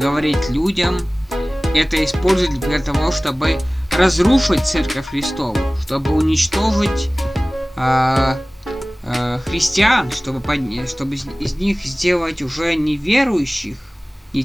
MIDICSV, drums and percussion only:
0, 0, Header, 1, 2, 480
1, 0, Start_track
1, 0, Key_signature, 3, "minor"
1, 0, Tempo, 652174
1, 247, Time_signature, 4, 2, 24, 8
1, 10367, End_track
2, 0, Start_track
2, 0, Title_t, "Drums"
2, 8, Note_on_c, 9, 42, 59
2, 9, Note_on_c, 9, 69, 73
2, 82, Note_off_c, 9, 42, 0
2, 82, Note_off_c, 9, 69, 0
2, 245, Note_on_c, 9, 76, 77
2, 247, Note_on_c, 9, 36, 121
2, 247, Note_on_c, 9, 42, 67
2, 319, Note_off_c, 9, 76, 0
2, 321, Note_off_c, 9, 36, 0
2, 321, Note_off_c, 9, 42, 0
2, 483, Note_on_c, 9, 69, 73
2, 487, Note_on_c, 9, 42, 50
2, 557, Note_off_c, 9, 69, 0
2, 561, Note_off_c, 9, 42, 0
2, 615, Note_on_c, 9, 36, 91
2, 616, Note_on_c, 9, 76, 84
2, 688, Note_off_c, 9, 36, 0
2, 690, Note_off_c, 9, 76, 0
2, 727, Note_on_c, 9, 42, 71
2, 801, Note_off_c, 9, 42, 0
2, 966, Note_on_c, 9, 42, 52
2, 966, Note_on_c, 9, 69, 65
2, 966, Note_on_c, 9, 76, 66
2, 1039, Note_off_c, 9, 42, 0
2, 1040, Note_off_c, 9, 69, 0
2, 1040, Note_off_c, 9, 76, 0
2, 1206, Note_on_c, 9, 36, 93
2, 1206, Note_on_c, 9, 42, 81
2, 1279, Note_off_c, 9, 36, 0
2, 1280, Note_off_c, 9, 42, 0
2, 1445, Note_on_c, 9, 69, 78
2, 1445, Note_on_c, 9, 76, 78
2, 1447, Note_on_c, 9, 38, 66
2, 1448, Note_on_c, 9, 42, 57
2, 1518, Note_off_c, 9, 69, 0
2, 1518, Note_off_c, 9, 76, 0
2, 1521, Note_off_c, 9, 38, 0
2, 1521, Note_off_c, 9, 42, 0
2, 1575, Note_on_c, 9, 36, 98
2, 1648, Note_off_c, 9, 36, 0
2, 1686, Note_on_c, 9, 39, 95
2, 1687, Note_on_c, 9, 38, 120
2, 1688, Note_on_c, 9, 42, 79
2, 1759, Note_off_c, 9, 39, 0
2, 1761, Note_off_c, 9, 38, 0
2, 1762, Note_off_c, 9, 42, 0
2, 1815, Note_on_c, 9, 76, 82
2, 1889, Note_off_c, 9, 76, 0
2, 1928, Note_on_c, 9, 42, 59
2, 1928, Note_on_c, 9, 69, 75
2, 2001, Note_off_c, 9, 42, 0
2, 2002, Note_off_c, 9, 69, 0
2, 2165, Note_on_c, 9, 76, 72
2, 2167, Note_on_c, 9, 36, 121
2, 2167, Note_on_c, 9, 42, 67
2, 2239, Note_off_c, 9, 76, 0
2, 2241, Note_off_c, 9, 36, 0
2, 2241, Note_off_c, 9, 42, 0
2, 2404, Note_on_c, 9, 69, 73
2, 2407, Note_on_c, 9, 42, 49
2, 2478, Note_off_c, 9, 69, 0
2, 2480, Note_off_c, 9, 42, 0
2, 2535, Note_on_c, 9, 36, 89
2, 2537, Note_on_c, 9, 76, 80
2, 2608, Note_off_c, 9, 36, 0
2, 2610, Note_off_c, 9, 76, 0
2, 2646, Note_on_c, 9, 42, 71
2, 2720, Note_off_c, 9, 42, 0
2, 2884, Note_on_c, 9, 42, 55
2, 2885, Note_on_c, 9, 39, 103
2, 2887, Note_on_c, 9, 38, 123
2, 2887, Note_on_c, 9, 69, 64
2, 2887, Note_on_c, 9, 76, 67
2, 2958, Note_off_c, 9, 42, 0
2, 2959, Note_off_c, 9, 39, 0
2, 2960, Note_off_c, 9, 69, 0
2, 2960, Note_off_c, 9, 76, 0
2, 2961, Note_off_c, 9, 38, 0
2, 3125, Note_on_c, 9, 36, 95
2, 3125, Note_on_c, 9, 42, 80
2, 3199, Note_off_c, 9, 36, 0
2, 3199, Note_off_c, 9, 42, 0
2, 3364, Note_on_c, 9, 69, 79
2, 3364, Note_on_c, 9, 76, 74
2, 3366, Note_on_c, 9, 38, 64
2, 3367, Note_on_c, 9, 36, 102
2, 3367, Note_on_c, 9, 42, 58
2, 3438, Note_off_c, 9, 69, 0
2, 3438, Note_off_c, 9, 76, 0
2, 3440, Note_off_c, 9, 38, 0
2, 3441, Note_off_c, 9, 36, 0
2, 3441, Note_off_c, 9, 42, 0
2, 3605, Note_on_c, 9, 39, 97
2, 3607, Note_on_c, 9, 38, 123
2, 3607, Note_on_c, 9, 42, 80
2, 3679, Note_off_c, 9, 39, 0
2, 3680, Note_off_c, 9, 38, 0
2, 3681, Note_off_c, 9, 42, 0
2, 3734, Note_on_c, 9, 76, 78
2, 3807, Note_off_c, 9, 76, 0
2, 3847, Note_on_c, 9, 42, 59
2, 3847, Note_on_c, 9, 69, 73
2, 3921, Note_off_c, 9, 42, 0
2, 3921, Note_off_c, 9, 69, 0
2, 4084, Note_on_c, 9, 76, 77
2, 4086, Note_on_c, 9, 42, 66
2, 4087, Note_on_c, 9, 36, 124
2, 4157, Note_off_c, 9, 76, 0
2, 4160, Note_off_c, 9, 36, 0
2, 4160, Note_off_c, 9, 42, 0
2, 4321, Note_on_c, 9, 69, 75
2, 4327, Note_on_c, 9, 42, 49
2, 4395, Note_off_c, 9, 69, 0
2, 4400, Note_off_c, 9, 42, 0
2, 4455, Note_on_c, 9, 36, 90
2, 4455, Note_on_c, 9, 76, 83
2, 4528, Note_off_c, 9, 36, 0
2, 4529, Note_off_c, 9, 76, 0
2, 4567, Note_on_c, 9, 37, 70
2, 4567, Note_on_c, 9, 42, 70
2, 4640, Note_off_c, 9, 42, 0
2, 4641, Note_off_c, 9, 37, 0
2, 4805, Note_on_c, 9, 69, 69
2, 4805, Note_on_c, 9, 76, 69
2, 4806, Note_on_c, 9, 42, 53
2, 4807, Note_on_c, 9, 39, 101
2, 4808, Note_on_c, 9, 38, 119
2, 4879, Note_off_c, 9, 69, 0
2, 4879, Note_off_c, 9, 76, 0
2, 4880, Note_off_c, 9, 39, 0
2, 4880, Note_off_c, 9, 42, 0
2, 4882, Note_off_c, 9, 38, 0
2, 5046, Note_on_c, 9, 36, 100
2, 5046, Note_on_c, 9, 42, 82
2, 5119, Note_off_c, 9, 36, 0
2, 5120, Note_off_c, 9, 42, 0
2, 5284, Note_on_c, 9, 69, 77
2, 5284, Note_on_c, 9, 76, 77
2, 5288, Note_on_c, 9, 38, 65
2, 5289, Note_on_c, 9, 42, 57
2, 5358, Note_off_c, 9, 69, 0
2, 5358, Note_off_c, 9, 76, 0
2, 5361, Note_off_c, 9, 38, 0
2, 5362, Note_off_c, 9, 42, 0
2, 5415, Note_on_c, 9, 36, 102
2, 5489, Note_off_c, 9, 36, 0
2, 6008, Note_on_c, 9, 36, 115
2, 6008, Note_on_c, 9, 42, 66
2, 6081, Note_off_c, 9, 42, 0
2, 6082, Note_off_c, 9, 36, 0
2, 6488, Note_on_c, 9, 42, 69
2, 6489, Note_on_c, 9, 37, 63
2, 6562, Note_off_c, 9, 42, 0
2, 6563, Note_off_c, 9, 37, 0
2, 6728, Note_on_c, 9, 39, 96
2, 6730, Note_on_c, 9, 38, 118
2, 6802, Note_off_c, 9, 39, 0
2, 6803, Note_off_c, 9, 38, 0
2, 6967, Note_on_c, 9, 36, 92
2, 6967, Note_on_c, 9, 42, 77
2, 7041, Note_off_c, 9, 36, 0
2, 7041, Note_off_c, 9, 42, 0
2, 7207, Note_on_c, 9, 38, 59
2, 7209, Note_on_c, 9, 36, 95
2, 7281, Note_off_c, 9, 38, 0
2, 7283, Note_off_c, 9, 36, 0
2, 7446, Note_on_c, 9, 39, 94
2, 7448, Note_on_c, 9, 37, 92
2, 7448, Note_on_c, 9, 38, 115
2, 7448, Note_on_c, 9, 42, 75
2, 7520, Note_off_c, 9, 39, 0
2, 7521, Note_off_c, 9, 37, 0
2, 7521, Note_off_c, 9, 38, 0
2, 7522, Note_off_c, 9, 42, 0
2, 7687, Note_on_c, 9, 36, 98
2, 7760, Note_off_c, 9, 36, 0
2, 8409, Note_on_c, 9, 37, 63
2, 8483, Note_off_c, 9, 37, 0
2, 9128, Note_on_c, 9, 38, 60
2, 9201, Note_off_c, 9, 38, 0
2, 9366, Note_on_c, 9, 39, 88
2, 9368, Note_on_c, 9, 37, 89
2, 9368, Note_on_c, 9, 38, 108
2, 9440, Note_off_c, 9, 39, 0
2, 9441, Note_off_c, 9, 37, 0
2, 9441, Note_off_c, 9, 38, 0
2, 10367, End_track
0, 0, End_of_file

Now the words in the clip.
говорить людям. Это используют для того, чтобы разрушить церковь Христову, чтобы уничтожить э, э, христиан, чтобы, под, чтобы из них сделать уже неверующих, не